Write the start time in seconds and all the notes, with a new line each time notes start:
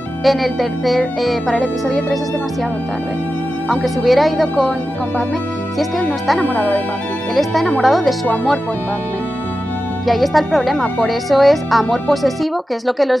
0.05 E2 C#4 E4 G5
0.27 A#3
0.46 E4
0.67 E3
0.86 E4 F#5
1.06 E3
1.25 E2 A4 E5
1.46 A#3
1.67 E4
1.88 E3
2.07 E4 A5
2.28 E3
2.49 E2 G4 G5
2.70 A#3
2.90 E4
3.11 E3
3.32 E4
3.52 E3
3.71 E2 G4
3.92 A#3
4.13 E4
4.33 E3
4.54 E4
4.74 E3
4.94 G2 E4 B4 D5
5.15 B3
5.35 E4 E5
5.56 G3
5.76 E4 F#5
5.97 G3
6.18 G2 G5
6.39 B3
6.59 E4
6.80 G3
7.00 E4 A5
7.21 G3
7.42 A2 A4 G5
7.64 A3
7.86 E4 F#5
8.07 E3
8.29 E4 E5
8.51 E3
8.72 B1 F#4 A4 D#5
8.96 A3
9.19 B3 E5
9.43 F#2
9.66 B3 F#5
9.90 F#2
10.11 E2 G4 F#5
10.36 G3
10.59 B3
10.83 B2
11.06 B3
11.30 B2
11.53 E2 E5
11.77 G3
12.01 B3
12.25 B2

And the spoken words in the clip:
en el tercer, eh, para el episodio 3 es demasiado tarde. Aunque se hubiera ido con, con Padme, si es que él no está enamorado de Padme, él está enamorado de su amor por Padme. Y ahí está el problema, por eso es amor posesivo, que es lo que los